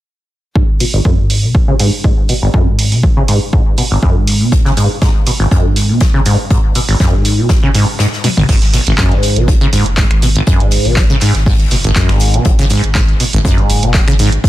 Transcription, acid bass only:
0.56 G#2
0.80 B2
0.94 G#1
1.05 F#2
1.18 G#2
1.43 B2
1.55 G#3
1.68 C#3
1.79 G#2
2.04 G#2
2.29 B2
2.42 G#1
2.54 F#2
2.67 G#2
2.92 B2
3.03 G#3
3.17 C#3
3.28 G#2
3.53 G#2
3.78 B2
3.91 G#1
4.03 F#2
4.16 G#2
4.41 B2
4.52 G#3
4.65 C#3
4.77 G#2
5.02 G#2
5.27 B2
5.40 G#1
5.51 F#2
5.65 G#2
5.89 B2
6.01 G#3
6.14 C#3
6.26 G#2
6.51 G#2
6.75 B2
6.89 G#1
7.00 F#2
7.13 G#2
7.38 B2
7.50 G#3
7.63 C#3
7.74 G#2
7.99 G#2
8.24 B2
8.37 G#1
8.49 G#2
8.74 B2
8.87 G#1
8.98 F#2
9.12 G#2
9.36 B2
9.48 G#3
9.61 C#3
9.73 G#2
9.98 G#2
10.22 B2
10.35 G#1
10.47 F#2
10.60 G#2
10.85 B2
10.97 G#3
11.10 C#3
11.22 G#2
11.46 G#2
11.71 B2
11.84 G#1
11.96 F#2
12.09 G#2
12.34 B2
12.46 G#3
12.59 C#3
12.70 G#2
12.95 G#2
13.20 B2
13.33 G#1
13.45 F#2
13.58 G#2
13.83 B2
13.94 G#3
14.08 C#3
14.19 G#2
14.44 G#2

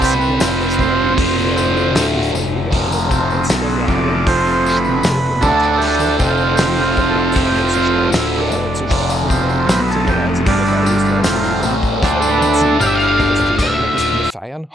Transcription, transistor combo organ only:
Already playing: C3 G3 C4
0.05 B4
0.39 C3 F3 C4
0.80 C5
1.55 C3 F3 C4
3.10 C3 F3 C4
3.89 D5
4.27 C3 F3 C4 C5
4.52 C5
4.77 B4
5.41 D3 A3 D4 A4
5.78 G4
6.18 C3 F3 C4
6.30 F4
6.55 G4
6.81 F4
7.09 A4
7.29 A4
7.36 G4
7.73 C3 F3 C4 F4
8.14 E4
8.38 D4
9.28 C3 F3 C4
9.70 B4
9.91 A4
10.09 G4
10.47 D3 G3 D4 F4
10.68 E4
10.86 F4
11.24 C3 F3 C4
12.03 D3 A3 D4 C5
12.30 B4
12.56 A4
12.82 D3 G3 D4 G4
13.01 E4
13.09 F4
13.60 D3 C4 F4

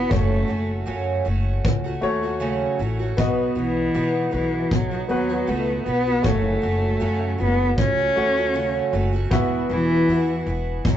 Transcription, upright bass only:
0.11 F#1
0.49 F#1
0.88 F#2
1.26 F#1
1.65 C#2
2.02 D#2
2.79 A1
3.18 B1
3.56 B1
3.95 B2
4.33 B1
4.72 B1
5.09 D#2
5.48 C#2
5.86 B1
6.24 F#1
6.63 F#1
7.02 F#2
7.40 F#1
7.78 C#2
8.17 D#2
8.93 F#1
9.31 E1
9.70 E1
10.08 E2
10.46 E1
10.85 E1

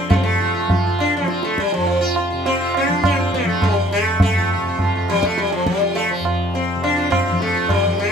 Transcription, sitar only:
0.09 A3 F4
0.16 C4
0.23 A3
0.41 F4
0.55 F4
0.71 F4
0.87 F4
1.00 D4
1.17 C4
1.30 F4
1.44 A3
1.60 G3
1.74 F3
1.87 F4
2.01 F4
2.17 F4
2.30 F4
2.46 C4
2.60 F4
2.77 D4
2.90 F4
3.05 C4
3.20 F4
3.34 A3
3.49 F4
3.63 G3
3.92 A3
4.22 A3
4.38 F4
4.53 F4
4.67 F4
4.82 F4
4.95 F4
5.10 G3
5.25 A3
5.38 G3
5.52 F3
5.67 G3
5.81 F4
5.95 A3
6.11 F3
6.27 F4
6.55 C4
6.84 D4
6.96 F4
7.10 C4
7.27 F4
7.42 A3
7.55 F4
7.70 G3
8.00 A3

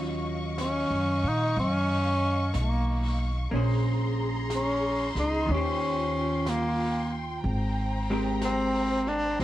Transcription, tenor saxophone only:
0.61 C#4
1.28 D#4
1.60 C#4
2.60 A#3
4.55 C#4
5.19 D#4
5.52 C#4
6.49 A#3
8.45 C4
9.09 D4

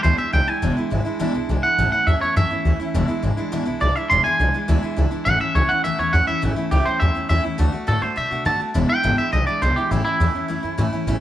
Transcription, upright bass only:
0.04 D2
0.19 muted upright bass stroke
0.33 C#2
0.47 muted upright bass stroke
0.62 E1
0.77 muted upright bass stroke
0.92 G#1
1.05 muted upright bass stroke
1.20 A1
1.35 B1
1.49 B1
1.78 A1
1.93 muted upright bass stroke
2.07 E2
2.22 muted upright bass stroke
2.36 F#2
2.65 D2
2.80 muted upright bass stroke
2.94 E1
3.23 G#1
3.38 muted upright bass stroke
3.52 A1
3.67 B1
3.82 B1
4.11 E1
4.40 B1
4.54 muted upright bass stroke
4.69 D2
4.83 muted upright bass stroke
4.98 C#2
5.12 muted upright bass stroke
5.26 A1
5.40 muted upright bass stroke
5.55 C#2
5.70 muted upright bass stroke
5.84 D2
5.99 E2
6.14 E2
6.43 A1
6.57 muted upright bass stroke
6.72 C#2
7.01 E2
7.16 muted upright bass stroke
7.30 E2
7.59 D2
7.74 muted upright bass stroke
7.88 A2
8.02 muted upright bass stroke
8.18 B2
8.32 B2
8.46 D3
8.60 muted upright bass stroke
8.75 E1
8.90 muted upright bass stroke
9.04 G#1
9.33 B1
9.62 B1
9.76 muted upright bass stroke
9.91 A1
10.06 muted upright bass stroke
10.20 E2
10.34 muted upright bass stroke
10.49 F#2
10.64 F#2
10.78 A2
10.93 muted upright bass stroke
11.07 A1

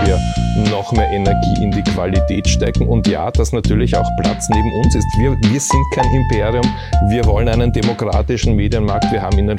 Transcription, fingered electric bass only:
0.06 A#1
0.37 A#1
1.26 A#1
2.45 A#1
2.75 A#1
3.64 A#1
4.84 F1
5.14 F1
6.04 F1
7.23 F1
7.53 F1
8.43 F1

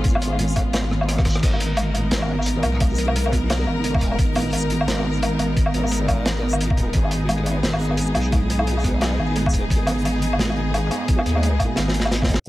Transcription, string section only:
Already playing: G#3 B3 C#4 F4
1.43 G#3 B3 D#4 A#4
6.94 G#4

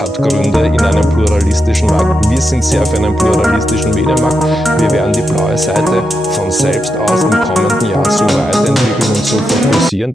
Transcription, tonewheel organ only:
0.19 C#3
0.43 C#3
0.54 D#3
0.78 A#3
0.91 D#3
1.02 C#3
1.88 D#3
1.99 F#3
2.72 C#3
3.20 F#3
3.34 D#3
3.44 A#3
4.06 D#3
4.30 D#3
4.41 D#3
4.66 A#3
4.79 D#3
4.90 C#3
5.76 D#3
5.87 F#3
6.59 C#3
7.08 F#3
7.21 D#3
7.32 A#3
7.56 F#3
7.70 A#3
7.95 C#3
8.05 G#3
8.19 G#3
8.29 C#3
8.53 G#3
8.67 C#3
8.78 B2
9.64 C#3
9.74 E3

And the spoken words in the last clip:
hat Gründe in einem pluralistischen Markt. Wir sind sehr für einen pluralistischen Medienmarkt. Wir werden die blaue Seite von selbst aus im kommenden Jahr so weiterentwickeln und so fokussieren,